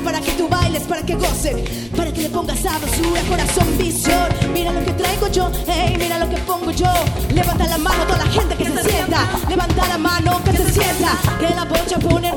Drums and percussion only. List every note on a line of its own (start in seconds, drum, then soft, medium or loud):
1.66 finger snap loud
2.73 finger snap loud
3.81 finger snap loud
4.88 finger snap loud
5.95 finger snap loud
7.02 finger snap loud
7.56 kick loud
8.09 finger snap loud
8.36 kick medium
8.90 kick medium
9.16 finger snap loud
9.43 kick medium
9.70 kick loud
9.70 snare medium
10.50 kick loud
10.50 crash medium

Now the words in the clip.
para que tú bailes, para que goces, para que le pongas sabrosura, corazón, visión. Mira lo que traigo yo, hey, mira lo que pongo yo. Levanta la mano toda la gente que se sienta. Levanta la mano que se sienta. Que la voy a poner